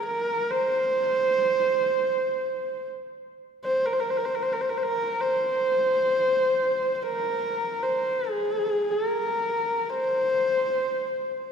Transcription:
0.07 0.52 A#4 medium
0.51 2.86 C5 medium
3.65 3.87 C5 medium
3.86 3.95 A#4 medium
3.93 4.02 C5 medium
4.00 4.12 A#4 medium
4.11 4.19 C5 medium
4.17 4.27 A#4 medium
4.25 4.37 C5 medium
4.35 4.44 A#4 medium
4.43 4.55 C5 medium
4.53 4.63 A#4 medium
4.61 4.71 C5 medium
4.70 4.79 A#4 medium
4.78 4.85 C5 medium
4.83 5.22 A#4 medium
5.21 6.95 C5 medium
6.95 7.04 C5 medium
7.03 7.85 A#4 medium
7.83 8.31 C5 medium
8.30 8.93 G#4 medium
8.91 9.91 A#4 medium
9.90 11.52 C5 medium

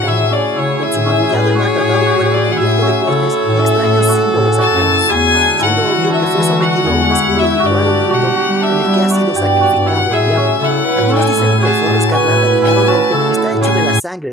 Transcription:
0.00 0.37 D4 medium
0.00 1.55 F#4 medium
0.00 3.02 G#4 loud
0.05 0.48 A2 medium
0.05 5.06 C#3 medium
0.05 5.06 A3 medium
0.05 5.05 E4 loud
0.05 0.56 E4 medium
0.05 0.34 E5 loud
0.31 1.05 C#4 medium
0.31 0.60 D5 medium
0.56 0.77 C#3 medium
0.56 0.81 E4 medium
0.56 0.85 C#5 medium
0.81 1.30 E4 medium
0.81 1.35 E5 medium
0.94 1.25 A2 medium
1.06 2.82 C#4 medium
1.30 1.73 A2 medium
1.30 2.31 E4 medium
1.30 1.58 B4 medium
1.55 2.05 F#4 medium
1.55 2.35 C#5 loud
1.81 2.13 A2 medium
1.81 4.33 G#4 medium
2.06 4.08 F#4 medium
2.19 2.51 A2 medium
2.31 2.56 E4 medium
2.31 2.53 D5 medium
2.51 2.59 F#5 medium
2.56 3.00 A2 medium
2.56 3.07 E4 medium
2.56 3.09 E5 loud
2.82 3.57 C#4 medium
3.07 3.29 C#3 medium
3.07 3.31 E4 medium
3.07 5.11 A4 loud
3.07 3.61 C#5 medium
3.31 3.82 E4 medium
3.46 3.77 A2 medium
3.58 5.40 C#4 medium
3.58 4.09 E5 medium
3.82 4.25 A2 medium
3.82 4.83 E4 medium
4.09 4.58 F#4 medium
4.33 4.65 A2 medium
4.33 6.85 G#4 medium
4.58 6.60 F#4 medium
4.58 5.12 A5 loud
4.71 5.03 F#2 medium
4.84 5.08 E4 medium
5.09 5.51 E2 medium
5.09 7.59 D3 medium
5.09 7.58 G#3 medium
5.09 5.59 E4 medium
5.09 7.59 E4 medium
5.09 5.61 G#4 loud
5.09 5.64 G#5 loud
5.34 6.10 D4 medium
5.59 5.81 G#2 medium
5.59 5.85 E4 medium
5.59 7.10 F#4 loud
5.59 6.12 F#5 loud
5.85 6.35 E4 medium
5.98 6.29 E3 medium
6.10 7.85 D4 medium
6.10 6.64 E5 loud
6.35 6.77 E3 loud
6.35 7.35 E4 medium
6.60 7.10 F#4 medium
6.60 7.41 F#5 loud
6.85 7.16 E2 medium
6.85 9.42 G#4 medium
7.10 7.62 E4 medium
7.10 7.59 F#4 medium
7.23 7.55 E2 medium
7.35 8.85 E4 medium
7.35 7.67 E5 loud
7.60 8.02 G2 medium
7.60 10.10 G3 medium
7.60 10.10 B3 medium
7.60 8.10 F#4 medium
7.60 9.86 G4 medium
7.60 10.10 G4 medium
7.66 8.15 D5 loud
7.86 8.61 D4 medium
8.10 8.32 B2 medium
8.10 8.36 F#4 medium
8.10 8.64 F#5 medium
8.36 9.10 F#4 medium
8.48 8.80 G3 medium
8.61 10.43 D4 medium
8.61 9.12 E5 medium
8.85 9.27 G3 loud
8.85 9.86 E4 medium
9.10 9.42 F#4 medium
9.10 9.89 D5 medium
9.35 9.67 G2 medium
9.35 9.67 G4 medium
9.61 11.62 F#4 medium
9.74 10.05 G2 medium
9.86 10.11 E4 medium
9.86 10.15 F#5 loud
10.10 10.53 A2 medium
10.10 14.01 A3 medium
10.10 10.62 E4 medium
10.10 14.01 E4 loud
10.10 10.57 G#4 loud
10.10 10.65 E5 loud
10.14 14.01 C#3 medium
10.37 11.12 C#4 medium
10.59 10.82 C#3 medium
10.59 10.86 E4 medium
10.59 10.86 A4 medium
10.64 11.13 F#5 loud
10.84 11.37 E4 medium
10.84 11.11 B4 loud
10.98 11.30 A2 medium
11.10 12.87 C#4 medium
11.10 11.59 A4 loud
11.15 11.66 G#5 loud
11.36 11.78 A2 loud
11.36 12.36 E4 medium
11.59 12.12 F#4 medium
11.59 12.07 G#4 loud
11.64 12.13 A5 medium
11.87 12.18 A2 medium
11.87 14.01 G#4 medium
12.11 14.01 F#4 medium
12.11 13.13 B4 loud
12.11 12.60 G#5 loud
12.24 12.56 A2 medium
12.37 12.61 E4 medium
12.61 13.03 A2 medium
12.61 13.12 E4 medium
12.61 12.89 G#5 loud
12.87 13.61 C#4 medium
12.87 13.38 A5 medium
13.12 13.33 C#3 medium
13.12 13.36 E4 medium
13.12 13.64 A4 loud
13.37 13.87 E4 medium
13.50 13.81 A2 medium
13.62 14.01 C#4 medium
13.62 14.01 G#4 loud
13.62 14.01 G#5 loud
13.87 14.01 A2 loud
13.87 14.01 E4 medium

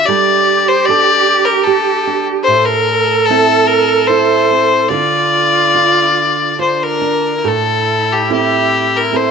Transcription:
0.00 0.88 D4 soft
0.00 0.17 F4 soft
0.06 2.50 G3 medium
0.06 2.43 G4 medium
0.06 0.90 A4 medium
0.06 0.70 D5 medium
0.68 0.87 C5 medium
0.86 2.06 D4 medium
0.86 1.67 G4 medium
0.86 1.46 D5 loud
0.90 4.40 A4 medium
1.45 1.65 A#4 medium
1.63 3.30 G4 medium
1.63 2.25 A4 medium
2.07 2.56 D4 medium
2.44 4.92 A2 medium
2.44 4.92 A4 loud
2.44 2.62 C5 medium
2.62 3.27 A#4 medium
2.62 2.67 C5 medium
3.26 4.49 C4 medium
3.26 3.68 A4 medium
3.30 4.08 E4 medium
3.67 4.09 A#4 medium
4.07 5.00 E4 medium
4.07 4.90 C5 medium
4.51 5.00 C4 soft
4.88 7.43 D3 medium
4.88 6.58 F4 medium
4.88 7.45 A4 medium
4.88 6.57 D5 medium
5.74 7.00 D4 soft
5.74 6.58 F4 soft
6.59 7.40 D4 medium
6.59 7.53 F4 soft
6.59 6.85 C5 medium
6.83 7.38 A#4 medium
7.01 7.53 D4 soft
7.38 7.50 A#4 medium
7.42 9.30 A2 medium
7.42 9.30 E4 medium
7.42 8.31 A4 medium
7.48 8.14 A4 medium
8.13 8.32 G4 medium
8.30 9.12 C4 soft
8.30 9.13 E4 medium
8.30 8.98 G4 medium
8.30 9.13 A4 medium
8.96 9.18 A#4 medium
9.12 9.30 C4 soft
9.12 9.30 E4 soft
9.12 9.30 A4 medium
9.17 9.30 C5 medium

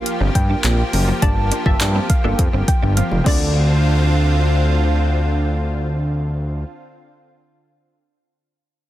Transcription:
0.00 3.22 F3 medium
0.00 0.83 A#3 medium
0.00 3.22 A#3 medium
0.00 0.83 F4 medium
0.00 0.83 G4 medium
0.00 3.22 G4 medium
0.00 0.18 F5 medium
0.00 0.83 F5 medium
0.06 closed hi-hat medium
0.20 0.30 G1 loud
0.20 0.32 C4 medium
0.35 0.54 G2 loud
0.35 0.45 G5 medium
0.35 muted clean electric guitar stroke soft
0.35 kick loud
0.35 closed hi-hat medium
0.50 0.61 D4 medium
0.64 0.83 A#1 medium
0.64 0.76 C4 medium
0.64 clap loud
0.64 closed hi-hat medium
0.93 1.12 F#1 medium
0.93 muted clean electric guitar stroke soft
0.93 open hi-hat medium
1.08 1.20 A#3 medium
1.22 1.51 G1 loud
1.22 1.57 A#3 medium
1.22 1.34 D4 medium
1.22 1.57 F4 medium
1.22 1.57 G4 medium
1.22 1.57 D5 medium
1.22 1.42 A5 loud
1.22 kick loud
1.22 closed hi-hat loud
1.37 muted clean electric guitar stroke soft
1.51 1.63 D4 medium
1.51 closed hi-hat medium
1.66 1.75 G1 medium
1.66 2.12 A#3 medium
1.66 2.12 F4 medium
1.66 2.12 G4 medium
1.66 2.12 E5 medium
1.66 1.76 A5 medium
1.66 kick loud
1.80 2.00 G2 loud
1.80 clap loud
1.80 closed hi-hat medium
1.95 2.07 C4 medium
2.10 2.51 F5 medium
2.10 muted clean electric guitar stroke soft
2.10 kick loud
2.10 closed hi-hat medium
2.24 2.34 G1 medium
2.24 3.16 A#3 medium
2.24 2.36 D4 medium
2.24 3.16 F4 medium
2.24 3.16 G4 medium
2.24 3.16 A4 medium
2.39 2.48 F2 loud
2.39 kick loud
2.39 closed hi-hat medium
2.53 2.63 G1 loud
2.53 2.65 C4 medium
2.68 2.78 G5 medium
2.68 muted clean electric guitar stroke soft
2.68 kick loud
2.68 closed hi-hat medium
2.82 3.02 G1 medium
2.82 2.94 D4 medium
2.97 3.09 C4 medium
2.97 3.07 F5 medium
2.97 closed hi-hat medium
2.97 high tom medium
3.12 3.21 F1 medium
3.12 mid tom medium
3.24 6.64 D2 loud
3.24 6.64 D3 medium
3.24 3.61 A3 medium
3.24 7.33 C4 medium
3.24 6.64 C4 medium
3.24 6.64 F4 medium
3.24 7.34 F4 medium
3.24 5.26 D5 medium
3.24 7.35 D5 medium
3.24 kick loud
3.24 crash medium

